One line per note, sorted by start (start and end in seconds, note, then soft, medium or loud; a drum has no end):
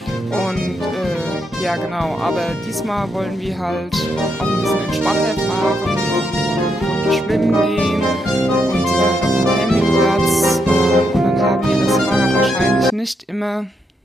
0.06 0.47 A#2 loud
0.06 0.17 C5 loud
0.06 concert bass drum medium
0.06 snare medium
0.06 crash soft
0.31 0.40 G#3 medium
0.31 0.40 A#3 medium
0.31 0.39 D4 medium
0.31 0.41 D4 medium
0.31 0.40 G#4 medium
0.31 0.54 A#4 loud
0.55 0.92 F2 medium
0.55 0.66 D#5 loud
0.55 concert bass drum medium
0.55 snare medium
0.79 0.88 G#3 medium
0.79 0.89 A#3 medium
0.79 0.88 D4 medium
0.79 0.89 D4 medium
0.79 0.89 G#4 medium
0.79 1.02 D5 loud
1.03 1.44 D#2 medium
1.03 1.15 C5 loud
1.03 concert bass drum medium
1.03 snare medium
1.15 1.39 A#4 loud
1.27 1.35 G3 medium
1.27 1.37 A#3 medium
1.27 1.36 D#4 medium
1.27 1.37 D#4 medium
1.27 1.37 G4 medium
1.27 snare medium
1.41 1.46 G4 medium
1.51 1.92 A#1 medium
1.51 1.85 C5 loud
1.51 concert bass drum medium
1.51 snare medium
1.65 snare medium
1.76 1.84 G3 medium
1.76 1.85 A#3 medium
1.76 1.84 D#4 medium
1.76 1.85 D#4 medium
1.76 1.85 G4 medium
1.76 snare medium
1.88 1.98 A#4 medium
1.99 2.40 A#1 medium
1.99 3.40 A#4 loud
1.99 concert bass drum medium
1.99 snare medium
2.25 2.33 G3 medium
2.25 2.33 A#3 medium
2.25 2.33 D#4 medium
2.25 2.33 G4 medium
2.48 2.88 A#1 medium
2.48 concert bass drum medium
2.48 snare medium
2.72 2.81 G3 medium
2.72 2.81 A#3 medium
2.72 2.81 D#4 medium
2.72 2.81 G4 medium
2.96 3.36 A#1 medium
2.96 concert bass drum medium
2.96 snare medium
3.20 3.29 F3 medium
3.20 3.29 A#3 medium
3.20 3.28 D4 medium
3.20 3.29 D4 medium
3.20 3.29 F4 medium
3.44 3.84 F2 medium
3.44 concert bass drum medium
3.44 snare medium
3.67 3.76 F3 medium
3.67 3.77 A#3 medium
3.67 3.77 D4 medium
3.67 3.77 F4 medium
3.67 3.78 D5 medium
3.67 3.74 D6 medium
3.92 4.33 D#2 loud
3.92 4.15 C5 loud
3.92 4.15 C6 loud
3.92 concert bass drum medium
3.92 snare medium
3.92 crash medium
4.16 4.25 G3 loud
4.16 4.26 A#3 medium
4.16 4.25 D#4 loud
4.16 4.25 D#4 medium
4.16 4.25 G4 medium
4.16 4.39 A#4 loud
4.16 4.23 A#5 loud
4.39 4.81 A#1 loud
4.39 4.85 G4 loud
4.39 4.65 D#5 loud
4.39 4.65 D#6 loud
4.39 concert bass drum loud
4.39 snare medium
4.64 4.73 G3 loud
4.64 4.74 A#3 medium
4.64 4.73 D#4 loud
4.64 4.74 D#4 medium
4.64 4.74 G4 medium
4.64 4.89 D5 loud
4.64 4.87 D6 loud
4.88 5.29 D#2 loud
4.88 5.33 D#4 medium
4.88 5.01 C5 loud
4.88 4.93 C6 loud
4.88 concert bass drum medium
4.88 snare medium
5.00 5.34 A#4 loud
5.00 5.34 A#5 loud
5.13 5.21 G3 loud
5.13 5.21 A#3 medium
5.13 5.21 D#4 medium
5.13 5.21 D#4 loud
5.13 5.21 G4 medium
5.13 snare medium
5.37 5.77 A#1 loud
5.37 5.86 G4 loud
5.37 5.59 A#4 loud
5.37 5.43 A#5 loud
5.37 concert bass drum medium
5.37 snare medium
5.49 snare medium
5.61 5.69 G3 loud
5.61 5.70 A#3 medium
5.61 5.69 D#4 loud
5.61 5.70 D#4 medium
5.61 5.70 G4 medium
5.61 5.85 C5 loud
5.61 5.67 C6 loud
5.61 snare medium
5.85 6.25 D2 loud
5.85 6.32 F4 loud
5.85 5.97 D5 loud
5.85 5.96 D6 loud
5.85 concert bass drum medium
5.85 snare medium
5.85 crash soft
5.96 6.30 A#4 loud
5.96 6.30 A#5 loud
6.09 6.18 F3 loud
6.09 6.18 A#3 medium
6.09 6.18 F4 medium
6.32 6.73 D2 loud
6.32 6.78 F4 loud
6.32 6.55 A#4 loud
6.32 6.60 A#5 loud
6.32 concert bass drum medium
6.32 snare medium
6.57 6.66 F3 loud
6.57 6.66 A#3 medium
6.57 6.66 F4 medium
6.57 6.66 F4 loud
6.57 6.79 G#4 loud
6.57 6.81 G#5 loud
6.80 7.21 D#2 loud
6.80 7.26 G4 loud
6.80 7.29 A#4 loud
6.80 7.26 A#5 loud
6.80 concert bass drum loud
6.80 snare medium
7.05 7.14 G3 loud
7.05 7.14 A#3 medium
7.05 7.13 D#4 loud
7.05 7.14 D#4 medium
7.05 7.14 G4 medium
7.05 snare medium
7.29 7.66 A#1 loud
7.29 7.74 D#4 loud
7.29 concert bass drum medium
7.29 snare medium
7.41 snare medium
7.52 7.62 G3 loud
7.52 7.63 A#3 medium
7.52 7.62 D#4 loud
7.52 7.63 D#4 medium
7.52 7.63 G4 medium
7.52 7.63 D#5 loud
7.52 7.75 D#6 loud
7.52 snare medium
7.77 8.18 F2 loud
7.77 8.22 D4 loud
7.77 7.88 D5 loud
7.77 8.00 D6 loud
7.77 concert bass drum loud
7.77 snare medium
7.77 crash soft
8.00 8.09 G#3 loud
8.00 8.11 G#3 loud
8.00 8.10 C4 loud
8.00 8.10 C4 medium
8.00 8.12 C5 loud
8.00 8.10 C5 medium
8.00 8.23 C6 loud
8.25 8.66 C2 loud
8.25 8.70 C4 loud
8.25 8.48 F5 loud
8.25 8.31 F6 loud
8.25 concert bass drum medium
8.25 snare medium
8.48 8.57 G#3 loud
8.48 8.59 G#3 medium
8.48 8.57 C4 loud
8.48 8.59 C4 medium
8.48 8.59 C5 medium
8.48 8.72 D#5 loud
8.48 8.55 D#6 loud
8.72 9.14 F2 loud
8.72 9.72 F4 loud
8.72 8.86 D5 loud
8.72 8.78 D6 loud
8.72 concert bass drum medium
8.72 snare loud
8.84 9.19 C5 loud
8.84 9.18 C6 loud
8.97 9.06 G#3 loud
8.97 9.07 G#3 medium
8.97 9.07 C4 medium
8.97 9.06 C4 loud
8.97 9.06 C5 loud
8.97 snare medium
9.21 9.62 C2 loud
9.21 9.44 C5 loud
9.21 9.27 C6 loud
9.21 concert bass drum loud
9.21 snare loud
9.34 snare medium
9.44 9.53 G#3 loud
9.44 9.55 G#3 medium
9.44 9.54 C4 loud
9.44 9.55 C4 medium
9.44 9.55 C5 medium
9.44 9.68 D5 loud
9.44 9.68 D6 loud
9.44 snare medium
9.69 10.10 E2 loud
9.69 10.66 G4 loud
9.69 9.82 E5 loud
9.69 9.75 E6 loud
9.69 concert bass drum loud
9.69 snare medium
9.69 crash soft
9.81 10.17 C5 loud
9.81 10.15 C6 loud
9.93 10.02 G3 loud
9.93 10.03 G3 loud
9.93 10.03 C4 loud
9.93 10.03 C5 loud
10.17 10.58 E2 loud
10.17 10.29 C5 loud
10.17 10.40 C6 loud
10.17 concert bass drum loud
10.17 snare medium
10.41 10.50 G3 loud
10.41 10.51 G3 medium
10.41 10.50 C4 loud
10.41 10.51 C4 loud
10.41 10.53 A#4 loud
10.41 10.51 C5 medium
10.41 10.49 A#5 loud
10.66 11.06 F2 loud
10.66 11.11 G#4 loud
10.66 11.11 C5 loud
10.66 11.11 C6 loud
10.66 concert bass drum loud
10.66 snare medium
10.90 10.99 G#3 loud
10.90 10.99 C4 loud
10.90 10.99 C5 loud
11.15 11.55 C2 loud
11.15 11.59 F4 loud
11.15 concert bass drum loud
11.15 snare medium
11.38 11.47 G#3 loud
11.38 11.48 G#3 loud
11.38 11.47 C4 loud
11.38 11.47 C5 medium
11.62 12.03 C2 loud
11.62 12.07 D#4 loud
11.62 11.96 D#5 loud
11.62 11.96 D#6 loud
11.62 concert bass drum medium
11.62 snare medium
11.62 crash medium
11.86 11.95 G#3 loud
11.86 11.96 G#3 loud
11.86 11.95 C4 loud
11.86 11.95 C5 loud
11.99 12.10 F5 loud
11.99 12.04 F6 loud
12.11 12.51 C2 loud
12.11 12.46 C4 loud
12.11 12.44 G5 loud
12.11 12.51 G6 loud
12.11 concert bass drum medium
12.11 snare medium
12.34 12.43 G#3 loud
12.34 12.43 C4 medium
12.34 12.43 C4 loud
12.34 12.43 C5 loud
12.47 12.58 G#5 loud
12.47 12.59 G#6 loud
12.59 12.90 C2 loud
12.59 12.90 F4 loud
12.59 12.70 G#5 loud
12.59 12.82 G#6 loud
12.59 concert bass drum loud
12.59 snare medium
12.82 12.90 G#3 loud
12.82 12.90 C4 loud
12.82 12.90 C5 loud
12.82 12.90 G5 loud
12.82 12.90 G6 loud
12.82 snare medium